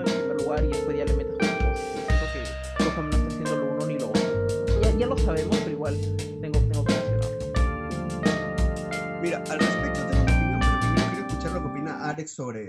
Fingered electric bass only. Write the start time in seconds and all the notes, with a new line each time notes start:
0.40 muted fingered electric bass stroke
0.57 D2
2.10 C2
4.15 muted fingered electric bass stroke
4.34 G1
4.68 G1
4.84 F1
5.36 F1
5.86 G1
6.38 muted fingered electric bass stroke
6.54 A1
7.07 A1
7.40 D2
7.56 D#2
9.60 muted fingered electric bass stroke
9.78 C2
10.13 A1
10.28 A#1
10.80 A#1
11.30 C2